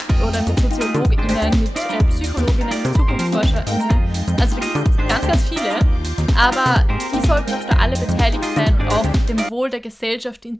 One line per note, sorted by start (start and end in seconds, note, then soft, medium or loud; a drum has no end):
0.09 0.42 F2 loud
0.09 0.65 G#3 loud
0.09 0.65 D#4 medium
0.09 0.23 F4 loud
0.09 0.66 F4 medium
0.09 0.23 G4 medium
0.09 0.23 G#4 loud
0.09 1.04 D#5 medium
0.09 0.23 D#5 loud
0.09 0.66 G5 loud
0.09 kick loud
0.09 closed hi-hat medium
0.09 crash loud
0.09 cabasa soft
0.33 muted clean electric guitar stroke soft
0.33 open hi-hat loud
0.33 cabasa medium
0.47 0.55 F2 medium
0.47 closed hi-hat medium
0.47 cabasa soft
0.57 kick loud
0.57 snare loud
0.57 closed hi-hat medium
0.57 cabasa soft
0.70 0.90 G#3 medium
0.70 0.90 D#4 medium
0.70 0.90 F4 medium
0.70 0.91 G4 loud
0.70 muted clean electric guitar stroke soft
0.70 closed hi-hat medium
0.81 0.94 F4 medium
0.81 0.94 G4 medium
0.81 0.95 G#4 medium
0.81 0.95 D#5 loud
0.81 open hi-hat loud
0.81 cabasa medium
0.94 1.02 D3 loud
0.94 1.04 G#3 medium
0.94 1.04 D#4 medium
0.94 1.04 F4 medium
0.94 1.04 G4 medium
0.94 closed hi-hat medium
0.94 cabasa soft
1.05 1.15 A#1 loud
1.05 1.76 C5 medium
1.05 2.93 D5 medium
1.05 muted clean electric guitar stroke soft
1.05 kick loud
1.05 closed hi-hat medium
1.05 cabasa soft
1.18 1.36 G#1 medium
1.18 1.27 G#3 medium
1.18 1.27 C4 medium
1.18 1.35 D4 loud
1.18 1.27 D4 medium
1.18 1.35 G4 medium
1.18 1.27 G4 loud
1.18 1.36 G#4 medium
1.18 1.36 C5 loud
1.29 1.40 G#3 loud
1.29 1.40 C4 medium
1.29 1.40 D4 medium
1.29 1.40 G4 loud
1.29 open hi-hat loud
1.29 cabasa medium
1.42 1.50 D2 medium
1.42 1.54 G#3 medium
1.42 1.54 C4 medium
1.42 1.54 D4 medium
1.42 1.54 G4 medium
1.42 closed hi-hat medium
1.42 cabasa soft
1.52 muted clean electric guitar stroke medium
1.52 kick loud
1.52 snare loud
1.52 closed hi-hat medium
1.52 cabasa soft
1.66 muted clean electric guitar stroke soft
1.66 closed hi-hat medium
1.76 2.15 D#4 medium
1.76 2.15 F4 medium
1.76 2.94 F4 medium
1.76 2.16 G4 medium
1.76 2.16 D5 medium
1.76 1.90 F5 medium
1.76 9.49 G6 medium
1.76 open hi-hat loud
1.76 cabasa medium
1.89 2.01 G3 medium
1.89 2.02 D4 medium
1.89 2.02 D#4 medium
1.89 2.02 F4 loud
1.89 cabasa soft
2.00 2.32 D#2 loud
2.00 kick loud
2.00 closed hi-hat medium
2.00 cabasa soft
2.23 muted clean electric guitar stroke soft
2.23 open hi-hat loud
2.23 cabasa medium
2.37 2.45 D#2 medium
2.37 snare soft
2.37 closed hi-hat medium
2.37 cabasa soft
2.48 kick loud
2.48 snare loud
2.48 closed hi-hat medium
2.48 cabasa soft
2.60 2.73 G3 medium
2.60 2.73 D4 medium
2.60 2.73 D#4 medium
2.60 2.73 F4 loud
2.60 2.72 A#5 medium
2.60 muted clean electric guitar stroke soft
2.60 closed hi-hat medium
2.71 2.85 D#4 medium
2.71 2.85 F4 medium
2.71 2.85 G4 medium
2.71 2.85 D5 medium
2.71 open hi-hat loud
2.71 cabasa medium
2.84 2.93 C3 loud
2.84 3.05 G#3 medium
2.84 3.05 A#3 medium
2.84 3.05 C4 medium
2.84 3.06 G4 medium
2.84 open hi-hat medium
2.84 cabasa soft
2.95 3.90 C4 medium
2.95 3.90 A#4 medium
2.95 3.09 C6 medium
2.95 muted clean electric guitar stroke soft
2.95 kick loud
2.95 closed hi-hat medium
2.95 cabasa soft
3.08 3.17 G#2 medium
3.08 3.21 G#3 medium
3.08 3.21 A#3 medium
3.08 3.21 C4 medium
3.08 3.26 G4 loud
3.08 3.21 G4 medium
3.08 3.26 G#4 loud
3.08 3.26 A#4 loud
3.08 3.26 C5 loud
3.19 3.38 F3 loud
3.19 open hi-hat loud
3.19 cabasa medium
3.32 3.40 G#3 loud
3.32 3.40 A#3 medium
3.32 3.41 C4 medium
3.32 3.41 G4 loud
3.32 closed hi-hat medium
3.32 cabasa soft
3.42 3.62 D#2 medium
3.42 muted clean electric guitar stroke medium
3.42 kick loud
3.42 snare loud
3.42 closed hi-hat medium
3.42 cabasa soft
3.56 muted clean electric guitar stroke soft
3.56 closed hi-hat medium
3.66 3.77 G#2 medium
3.66 4.48 G#3 loud
3.66 4.48 D#4 medium
3.66 4.49 F4 medium
3.66 4.49 G5 loud
3.66 open hi-hat loud
3.66 cabasa medium
3.80 3.96 A#5 medium
3.80 muted clean electric guitar stroke soft
3.80 cabasa soft
3.90 4.23 F2 loud
3.90 5.56 G#3 medium
3.90 4.85 D#4 medium
3.90 4.04 F4 loud
3.90 4.04 G4 loud
3.90 4.04 G#4 loud
3.90 4.04 D#5 loud
3.90 kick loud
3.90 closed hi-hat medium
3.90 cabasa soft
4.14 muted clean electric guitar stroke soft
4.14 open hi-hat loud
4.14 cabasa medium
4.27 4.36 F2 medium
4.27 closed hi-hat medium
4.27 cabasa soft
4.38 kick loud
4.38 snare loud
4.38 closed hi-hat medium
4.38 cabasa soft
4.51 4.71 G#3 medium
4.51 4.71 D#4 medium
4.51 4.71 F4 medium
4.51 4.72 G4 loud
4.51 muted clean electric guitar stroke soft
4.51 closed hi-hat medium
4.61 4.75 F4 medium
4.61 4.75 G4 medium
4.61 4.75 G#4 medium
4.61 4.76 D#5 loud
4.61 open hi-hat loud
4.61 cabasa medium
4.75 4.83 D3 loud
4.75 4.84 G#3 medium
4.75 4.84 D#4 medium
4.75 4.85 F4 medium
4.75 4.85 G4 loud
4.75 closed hi-hat medium
4.75 cabasa soft
4.85 4.96 A#1 loud
4.85 5.57 D4 medium
4.85 5.57 C5 medium
4.85 muted clean electric guitar stroke soft
4.85 kick loud
4.85 closed hi-hat medium
4.85 cabasa soft
4.98 5.16 G#1 medium
4.98 5.08 G#3 medium
4.98 5.08 C4 medium
4.98 5.16 D4 loud
4.98 5.08 D4 medium
4.98 5.16 G4 loud
4.98 5.08 G4 medium
4.98 5.16 G#4 loud
4.98 5.16 C5 loud
5.09 5.21 G#3 loud
5.09 5.21 C4 medium
5.09 5.21 D4 medium
5.09 5.21 G4 loud
5.09 open hi-hat loud
5.09 cabasa medium
5.23 5.31 D2 medium
5.23 5.35 G#3 medium
5.23 5.35 C4 medium
5.23 5.35 D4 medium
5.23 5.35 G4 medium
5.23 closed hi-hat medium
5.23 cabasa soft
5.33 muted clean electric guitar stroke medium
5.33 kick loud
5.33 snare loud
5.33 closed hi-hat medium
5.33 cabasa soft
5.46 muted clean electric guitar stroke soft
5.46 closed hi-hat medium
5.56 5.96 D#4 loud
5.56 5.96 F4 medium
5.56 6.75 F4 medium
5.56 5.96 G4 medium
5.56 5.97 D5 loud
5.56 5.71 F5 medium
5.56 6.75 D6 medium
5.56 open hi-hat loud
5.56 cabasa medium
5.70 5.82 G3 loud
5.70 5.83 D4 medium
5.70 5.83 D#4 medium
5.70 5.83 F4 loud
5.70 cabasa soft
5.81 6.13 D#2 loud
5.81 kick loud
5.81 closed hi-hat medium
5.81 cabasa soft
6.04 muted clean electric guitar stroke soft
6.04 open hi-hat loud
6.04 cabasa medium
6.18 6.26 D#2 medium
6.18 snare soft
6.18 closed hi-hat medium
6.18 cabasa soft
6.28 kick loud
6.28 snare loud
6.28 closed hi-hat medium
6.28 cabasa soft
6.41 6.54 G3 medium
6.41 6.54 D4 medium
6.41 6.54 D#4 medium
6.41 6.54 F4 loud
6.41 6.53 A#5 medium
6.41 muted clean electric guitar stroke soft
6.41 closed hi-hat medium
6.52 6.65 D#4 medium
6.52 6.66 F4 medium
6.52 6.66 G4 medium
6.52 6.66 F5 medium
6.52 open hi-hat loud
6.52 cabasa medium
6.65 6.74 C3 loud
6.65 6.86 G#3 medium
6.65 6.86 A#3 medium
6.65 6.86 C4 medium
6.65 6.87 G4 medium
6.65 open hi-hat medium
6.65 cabasa soft
6.76 7.71 C4 medium
6.76 7.70 A#4 medium
6.76 muted clean electric guitar stroke soft
6.76 kick loud
6.76 closed hi-hat medium
6.76 cabasa soft
6.89 6.98 G#2 medium
6.89 7.02 G#3 medium
6.89 7.02 A#3 medium
6.89 7.02 C4 medium
6.89 7.06 G4 loud
6.89 7.02 G4 medium
6.89 7.07 G#4 loud
6.89 7.07 A#4 loud
6.89 7.07 C5 loud
7.00 open hi-hat loud
7.00 cabasa medium
7.13 7.22 G#1 soft
7.13 7.21 G#3 loud
7.13 7.21 A#3 medium
7.13 7.21 C4 medium
7.13 7.21 G4 loud
7.13 closed hi-hat soft
7.13 cabasa soft
7.23 7.34 G#1 loud
7.23 7.38 A#3 medium
7.23 7.68 G#5 medium
7.23 muted clean electric guitar stroke medium
7.23 kick loud
7.23 snare loud
7.23 closed hi-hat medium
7.23 cabasa soft
7.37 muted clean electric guitar stroke soft
7.37 closed hi-hat medium
7.47 8.29 G#3 medium
7.47 8.29 D#4 medium
7.47 8.30 F4 medium
7.47 8.30 G5 loud
7.47 open hi-hat loud
7.47 cabasa medium
7.61 muted clean electric guitar stroke soft
7.61 cabasa soft
7.71 8.04 F2 loud
7.71 8.66 G#3 medium
7.71 8.66 D#4 medium
7.71 7.85 F4 loud
7.71 7.85 G4 medium
7.71 7.85 G#4 loud
7.71 7.85 D#5 loud
7.71 kick loud
7.71 closed hi-hat medium
7.71 cabasa soft
7.95 muted clean electric guitar stroke soft
7.95 open hi-hat loud
7.95 cabasa medium
8.09 8.17 F2 medium
8.09 closed hi-hat medium
8.09 cabasa soft
8.19 kick loud
8.19 snare loud
8.19 closed hi-hat medium
8.19 cabasa soft
8.32 8.52 G#3 medium
8.32 8.52 D#4 medium
8.32 8.53 F4 medium
8.32 8.53 G4 loud
8.32 muted clean electric guitar stroke soft
8.32 closed hi-hat medium
8.42 8.56 F4 medium
8.42 8.56 G4 medium
8.42 8.56 G#4 medium
8.42 8.57 D#5 medium
8.42 open hi-hat loud
8.42 cabasa medium
8.56 8.64 D3 loud
8.56 8.65 G#3 medium
8.56 8.66 D#4 medium
8.56 8.66 F4 medium
8.56 8.66 G4 medium
8.56 closed hi-hat medium
8.56 cabasa soft
8.66 8.77 A#1 loud
8.66 9.38 G#3 medium
8.66 9.38 D4 medium
8.66 9.38 C5 medium
8.66 kick loud
8.66 closed hi-hat medium
8.66 cabasa soft
8.79 8.98 G#1 medium
8.79 8.89 G#3 medium
8.79 8.89 C4 medium
8.79 8.97 D4 loud
8.79 8.89 D4 medium
8.79 8.97 G4 medium
8.79 8.89 G4 loud
8.79 8.97 G#4 loud
8.79 8.97 D5 loud
8.90 9.02 G#3 medium
8.90 9.02 C4 medium
8.90 9.02 D4 medium
8.90 9.02 G4 loud
8.90 open hi-hat loud
8.90 cabasa medium
9.04 9.12 D2 medium
9.04 9.16 G#3 medium
9.04 9.16 C4 medium
9.04 9.16 D4 medium
9.04 9.16 G4 medium
9.04 closed hi-hat medium
9.04 cabasa soft
9.14 muted clean electric guitar stroke medium
9.14 kick loud
9.14 snare loud
9.14 closed hi-hat medium
9.14 cabasa soft
9.28 muted clean electric guitar stroke soft
9.28 closed hi-hat medium
9.38 9.49 D#4 loud
9.38 9.49 F4 medium
9.38 9.49 G4 medium
9.38 9.49 D5 medium
9.38 9.49 F5 medium
9.38 open hi-hat loud
9.38 cabasa medium